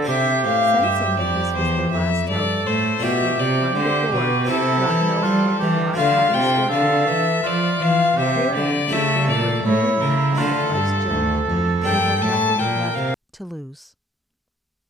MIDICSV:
0, 0, Header, 1, 5, 480
1, 0, Start_track
1, 0, Tempo, 737101
1, 53, Time_signature, 4, 2, 24, 8
1, 8559, End_track
2, 0, Start_track
2, 0, Title_t, "Violin"
2, 0, Program_c, 0, 40
2, 56, Note_on_c, 0, 76, 89
2, 279, Note_off_c, 0, 76, 0
2, 297, Note_on_c, 0, 77, 93
2, 542, Note_on_c, 0, 76, 85
2, 552, Note_off_c, 0, 77, 0
2, 770, Note_off_c, 0, 76, 0
2, 773, Note_on_c, 0, 74, 82
2, 1007, Note_off_c, 0, 74, 0
2, 1011, Note_on_c, 0, 72, 81
2, 1243, Note_off_c, 0, 72, 0
2, 1247, Note_on_c, 0, 76, 82
2, 1482, Note_off_c, 0, 76, 0
2, 1486, Note_on_c, 0, 74, 97
2, 1733, Note_on_c, 0, 72, 83
2, 1743, Note_off_c, 0, 74, 0
2, 1970, Note_on_c, 0, 76, 99
2, 1980, Note_off_c, 0, 72, 0
2, 2210, Note_on_c, 0, 74, 84
2, 2220, Note_off_c, 0, 76, 0
2, 2451, Note_off_c, 0, 74, 0
2, 2454, Note_on_c, 0, 72, 92
2, 2687, Note_off_c, 0, 72, 0
2, 2691, Note_on_c, 0, 71, 87
2, 2921, Note_off_c, 0, 71, 0
2, 2925, Note_on_c, 0, 69, 96
2, 3751, Note_off_c, 0, 69, 0
2, 3889, Note_on_c, 0, 77, 98
2, 4126, Note_on_c, 0, 79, 100
2, 4136, Note_off_c, 0, 77, 0
2, 4362, Note_off_c, 0, 79, 0
2, 4366, Note_on_c, 0, 77, 90
2, 4604, Note_on_c, 0, 76, 94
2, 4614, Note_off_c, 0, 77, 0
2, 4858, Note_on_c, 0, 74, 93
2, 4868, Note_off_c, 0, 76, 0
2, 5089, Note_on_c, 0, 77, 97
2, 5099, Note_off_c, 0, 74, 0
2, 5325, Note_off_c, 0, 77, 0
2, 5329, Note_on_c, 0, 76, 92
2, 5561, Note_off_c, 0, 76, 0
2, 5564, Note_on_c, 0, 74, 98
2, 5809, Note_on_c, 0, 76, 97
2, 5819, Note_off_c, 0, 74, 0
2, 6044, Note_off_c, 0, 76, 0
2, 6048, Note_on_c, 0, 74, 90
2, 6278, Note_off_c, 0, 74, 0
2, 6282, Note_on_c, 0, 73, 96
2, 6515, Note_on_c, 0, 70, 83
2, 6525, Note_off_c, 0, 73, 0
2, 6754, Note_on_c, 0, 69, 84
2, 6763, Note_off_c, 0, 70, 0
2, 7601, Note_off_c, 0, 69, 0
2, 7712, Note_on_c, 0, 79, 97
2, 7956, Note_on_c, 0, 81, 95
2, 7966, Note_off_c, 0, 79, 0
2, 8197, Note_on_c, 0, 79, 84
2, 8207, Note_off_c, 0, 81, 0
2, 8434, Note_on_c, 0, 77, 83
2, 8443, Note_off_c, 0, 79, 0
2, 8559, Note_off_c, 0, 77, 0
2, 8559, End_track
3, 0, Start_track
3, 0, Title_t, "Oboe"
3, 0, Program_c, 1, 68
3, 54, Note_on_c, 1, 67, 75
3, 1291, Note_off_c, 1, 67, 0
3, 1501, Note_on_c, 1, 69, 78
3, 1951, Note_off_c, 1, 69, 0
3, 1979, Note_on_c, 1, 67, 80
3, 2914, Note_off_c, 1, 67, 0
3, 2931, Note_on_c, 1, 64, 83
3, 3409, Note_on_c, 1, 65, 72
3, 3419, Note_off_c, 1, 64, 0
3, 3636, Note_off_c, 1, 65, 0
3, 3640, Note_on_c, 1, 67, 73
3, 3880, Note_off_c, 1, 67, 0
3, 3883, Note_on_c, 1, 65, 80
3, 4353, Note_off_c, 1, 65, 0
3, 4357, Note_on_c, 1, 69, 83
3, 4832, Note_off_c, 1, 69, 0
3, 4840, Note_on_c, 1, 65, 80
3, 5322, Note_on_c, 1, 67, 70
3, 5332, Note_off_c, 1, 65, 0
3, 5637, Note_off_c, 1, 67, 0
3, 5808, Note_on_c, 1, 69, 77
3, 6263, Note_off_c, 1, 69, 0
3, 6292, Note_on_c, 1, 64, 76
3, 6763, Note_on_c, 1, 65, 78
3, 6773, Note_off_c, 1, 64, 0
3, 6991, Note_off_c, 1, 65, 0
3, 6995, Note_on_c, 1, 69, 81
3, 8179, Note_off_c, 1, 69, 0
3, 8204, Note_on_c, 1, 70, 72
3, 8559, Note_off_c, 1, 70, 0
3, 8559, End_track
4, 0, Start_track
4, 0, Title_t, "Harpsichord"
4, 0, Program_c, 2, 6
4, 16, Note_on_c, 2, 60, 49
4, 30, Note_on_c, 2, 67, 48
4, 34, Note_on_c, 2, 72, 48
4, 49, Note_on_c, 2, 48, 56
4, 267, Note_off_c, 2, 48, 0
4, 292, Note_on_c, 2, 45, 57
4, 510, Note_off_c, 2, 45, 0
4, 527, Note_on_c, 2, 43, 57
4, 746, Note_off_c, 2, 43, 0
4, 764, Note_on_c, 2, 41, 48
4, 985, Note_off_c, 2, 41, 0
4, 1013, Note_on_c, 2, 40, 51
4, 1230, Note_off_c, 2, 40, 0
4, 1257, Note_on_c, 2, 41, 61
4, 1472, Note_off_c, 2, 41, 0
4, 1504, Note_on_c, 2, 43, 54
4, 1715, Note_off_c, 2, 43, 0
4, 1742, Note_on_c, 2, 45, 58
4, 1929, Note_off_c, 2, 60, 0
4, 1936, Note_off_c, 2, 67, 0
4, 1938, Note_off_c, 2, 72, 0
4, 1947, Note_on_c, 2, 62, 52
4, 1953, Note_on_c, 2, 65, 52
4, 1954, Note_off_c, 2, 45, 0
4, 1969, Note_on_c, 2, 67, 51
4, 1978, Note_on_c, 2, 47, 52
4, 2192, Note_off_c, 2, 47, 0
4, 2212, Note_on_c, 2, 48, 59
4, 2428, Note_off_c, 2, 48, 0
4, 2444, Note_on_c, 2, 50, 59
4, 2663, Note_off_c, 2, 50, 0
4, 2686, Note_on_c, 2, 47, 55
4, 2891, Note_off_c, 2, 62, 0
4, 2894, Note_off_c, 2, 65, 0
4, 2895, Note_on_c, 2, 60, 51
4, 2902, Note_off_c, 2, 67, 0
4, 2903, Note_off_c, 2, 47, 0
4, 2907, Note_on_c, 2, 64, 54
4, 2913, Note_on_c, 2, 67, 55
4, 2922, Note_on_c, 2, 48, 58
4, 3142, Note_off_c, 2, 48, 0
4, 3174, Note_on_c, 2, 52, 59
4, 3389, Note_off_c, 2, 52, 0
4, 3411, Note_on_c, 2, 55, 54
4, 3627, Note_off_c, 2, 55, 0
4, 3659, Note_on_c, 2, 52, 62
4, 3847, Note_off_c, 2, 60, 0
4, 3852, Note_off_c, 2, 64, 0
4, 3855, Note_off_c, 2, 67, 0
4, 3866, Note_on_c, 2, 57, 55
4, 3871, Note_off_c, 2, 52, 0
4, 3876, Note_on_c, 2, 62, 58
4, 3885, Note_on_c, 2, 65, 52
4, 3895, Note_on_c, 2, 50, 55
4, 4108, Note_off_c, 2, 50, 0
4, 4110, Note_off_c, 2, 57, 0
4, 4137, Note_on_c, 2, 48, 62
4, 4349, Note_off_c, 2, 48, 0
4, 4378, Note_on_c, 2, 50, 57
4, 4589, Note_off_c, 2, 50, 0
4, 4606, Note_on_c, 2, 52, 59
4, 4822, Note_off_c, 2, 52, 0
4, 4839, Note_on_c, 2, 53, 65
4, 5058, Note_off_c, 2, 53, 0
4, 5080, Note_on_c, 2, 52, 60
4, 5299, Note_off_c, 2, 52, 0
4, 5327, Note_on_c, 2, 48, 59
4, 5543, Note_off_c, 2, 48, 0
4, 5572, Note_on_c, 2, 50, 59
4, 5776, Note_off_c, 2, 62, 0
4, 5778, Note_on_c, 2, 57, 46
4, 5780, Note_off_c, 2, 65, 0
4, 5787, Note_off_c, 2, 50, 0
4, 5787, Note_on_c, 2, 64, 54
4, 5795, Note_on_c, 2, 67, 52
4, 5809, Note_on_c, 2, 49, 53
4, 6026, Note_off_c, 2, 49, 0
4, 6045, Note_on_c, 2, 46, 60
4, 6262, Note_off_c, 2, 46, 0
4, 6289, Note_on_c, 2, 45, 62
4, 6502, Note_off_c, 2, 45, 0
4, 6524, Note_on_c, 2, 49, 61
4, 6723, Note_off_c, 2, 57, 0
4, 6727, Note_off_c, 2, 64, 0
4, 6731, Note_off_c, 2, 67, 0
4, 6739, Note_off_c, 2, 49, 0
4, 6739, Note_on_c, 2, 57, 53
4, 6744, Note_on_c, 2, 62, 51
4, 6756, Note_on_c, 2, 65, 48
4, 6767, Note_on_c, 2, 50, 62
4, 6982, Note_off_c, 2, 50, 0
4, 6984, Note_off_c, 2, 57, 0
4, 7006, Note_on_c, 2, 43, 61
4, 7223, Note_off_c, 2, 43, 0
4, 7248, Note_on_c, 2, 38, 58
4, 7464, Note_off_c, 2, 38, 0
4, 7487, Note_on_c, 2, 41, 59
4, 7691, Note_off_c, 2, 62, 0
4, 7694, Note_on_c, 2, 58, 50
4, 7697, Note_off_c, 2, 65, 0
4, 7703, Note_off_c, 2, 41, 0
4, 7709, Note_on_c, 2, 62, 48
4, 7718, Note_on_c, 2, 67, 48
4, 7729, Note_on_c, 2, 43, 50
4, 7945, Note_off_c, 2, 43, 0
4, 7960, Note_on_c, 2, 45, 55
4, 8180, Note_off_c, 2, 45, 0
4, 8201, Note_on_c, 2, 46, 54
4, 8420, Note_off_c, 2, 46, 0
4, 8443, Note_on_c, 2, 48, 52
4, 8559, Note_off_c, 2, 48, 0
4, 8559, Note_off_c, 2, 58, 0
4, 8559, Note_off_c, 2, 62, 0
4, 8559, Note_off_c, 2, 67, 0
4, 8559, End_track
5, 0, Start_track
5, 0, Title_t, "Cello"
5, 0, Program_c, 3, 42
5, 51, Note_on_c, 3, 48, 71
5, 295, Note_on_c, 3, 45, 67
5, 305, Note_off_c, 3, 48, 0
5, 525, Note_off_c, 3, 45, 0
5, 529, Note_on_c, 3, 43, 64
5, 772, Note_on_c, 3, 41, 64
5, 782, Note_off_c, 3, 43, 0
5, 1014, Note_on_c, 3, 40, 70
5, 1024, Note_off_c, 3, 41, 0
5, 1248, Note_off_c, 3, 40, 0
5, 1251, Note_on_c, 3, 41, 66
5, 1491, Note_on_c, 3, 43, 69
5, 1500, Note_off_c, 3, 41, 0
5, 1729, Note_off_c, 3, 43, 0
5, 1733, Note_on_c, 3, 45, 69
5, 1961, Note_off_c, 3, 45, 0
5, 1965, Note_on_c, 3, 47, 65
5, 2204, Note_off_c, 3, 47, 0
5, 2211, Note_on_c, 3, 48, 74
5, 2446, Note_off_c, 3, 48, 0
5, 2451, Note_on_c, 3, 50, 73
5, 2686, Note_off_c, 3, 50, 0
5, 2691, Note_on_c, 3, 47, 74
5, 2933, Note_on_c, 3, 48, 77
5, 2943, Note_off_c, 3, 47, 0
5, 3175, Note_on_c, 3, 52, 68
5, 3185, Note_off_c, 3, 48, 0
5, 3409, Note_off_c, 3, 52, 0
5, 3413, Note_on_c, 3, 55, 74
5, 3647, Note_off_c, 3, 55, 0
5, 3661, Note_on_c, 3, 52, 79
5, 3891, Note_off_c, 3, 52, 0
5, 3900, Note_on_c, 3, 50, 77
5, 4127, Note_off_c, 3, 50, 0
5, 4131, Note_on_c, 3, 48, 77
5, 4362, Note_off_c, 3, 48, 0
5, 4366, Note_on_c, 3, 50, 76
5, 4608, Note_on_c, 3, 52, 72
5, 4618, Note_off_c, 3, 50, 0
5, 4839, Note_off_c, 3, 52, 0
5, 4843, Note_on_c, 3, 53, 79
5, 5074, Note_off_c, 3, 53, 0
5, 5078, Note_on_c, 3, 52, 72
5, 5317, Note_off_c, 3, 52, 0
5, 5321, Note_on_c, 3, 48, 75
5, 5558, Note_off_c, 3, 48, 0
5, 5562, Note_on_c, 3, 50, 76
5, 5801, Note_off_c, 3, 50, 0
5, 5807, Note_on_c, 3, 49, 71
5, 6046, Note_on_c, 3, 46, 77
5, 6056, Note_off_c, 3, 49, 0
5, 6280, Note_off_c, 3, 46, 0
5, 6284, Note_on_c, 3, 45, 74
5, 6513, Note_off_c, 3, 45, 0
5, 6517, Note_on_c, 3, 49, 63
5, 6755, Note_off_c, 3, 49, 0
5, 6759, Note_on_c, 3, 50, 66
5, 6989, Note_off_c, 3, 50, 0
5, 6993, Note_on_c, 3, 43, 69
5, 7235, Note_off_c, 3, 43, 0
5, 7240, Note_on_c, 3, 38, 70
5, 7475, Note_off_c, 3, 38, 0
5, 7478, Note_on_c, 3, 41, 72
5, 7722, Note_on_c, 3, 43, 65
5, 7732, Note_off_c, 3, 41, 0
5, 7962, Note_on_c, 3, 45, 68
5, 7971, Note_off_c, 3, 43, 0
5, 8198, Note_off_c, 3, 45, 0
5, 8201, Note_on_c, 3, 46, 69
5, 8440, Note_off_c, 3, 46, 0
5, 8451, Note_on_c, 3, 48, 62
5, 8559, Note_off_c, 3, 48, 0
5, 8559, End_track
0, 0, End_of_file